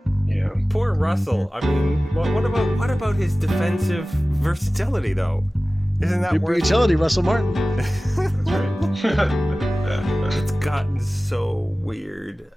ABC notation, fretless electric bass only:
X:1
M:4/4
L:1/16
Q:"Swing 16ths" 1/4=96
K:G
V:1 name="Fretless electric bass" clef=bass
G,,,2 z G,,,3 G,, z G,, z D,,2 z G,,,2 z | G,,,2 z G,,,3 G,, z G,, z D,,2 z G,,,2 z | G,,,2 z G,,,3 G,, z G,, z D,,2 z G,,,2 z | G,,,2 z G,,,3 G,, z G,, z D,,2 z G,,,2 z |
G,,,12 z4 |]